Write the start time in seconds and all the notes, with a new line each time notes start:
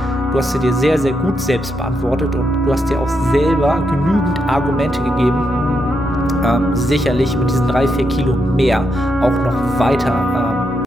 Already playing: B1 F#2 B3
2.37 B1 F#2 E4
4.15 D4
4.75 B3
5.56 D3
5.92 C#4
7.13 B3
8.94 C#4
9.54 B3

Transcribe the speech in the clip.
Du hast sie dir sehr, sehr gut selbst beantwortet und du hast dir auch selber genügend Argumente gegeben, ähm, sicherlich mit diesen drei, vier Kilo mehr auch noch weiter ähm,